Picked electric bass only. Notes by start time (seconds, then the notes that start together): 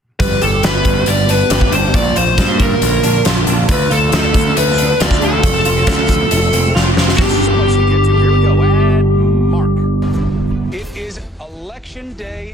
0.20 G1
0.42 G1
0.63 G1
0.85 G1
1.07 G1
1.50 G1
1.72 G1
1.94 A#1
2.16 A#1
2.38 G2
2.82 A#1
3.03 A#1
3.26 A#1
3.47 A#1
3.69 D2
3.91 D2
4.12 D2
4.35 D2
4.57 D2
5.01 D2
5.22 D2
5.44 F1
5.66 F1
5.87 D2
6.31 F1
6.53 F1
6.75 F1
6.97 F1
7.18 G1